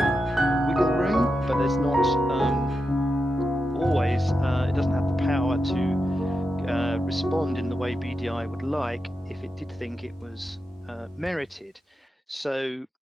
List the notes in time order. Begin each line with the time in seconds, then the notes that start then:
0.00 A#1 G#5 G#6
0.37 C#3 F#5 F#6
0.76 A#3 F#4 D#5 D#6
1.13 C#2 C#5 C#6
1.53 C#3 B4 B5
1.94 B3 F#4 A#4 A#5
2.40 C#2 G#4 G#5
2.88 C#3
3.38 B3 F4
3.82 F#1 F#5
4.28 C#2
4.74 F#2
5.20 C#3
5.69 F#3
6.19 A#3
6.70 C#4
7.24 F#4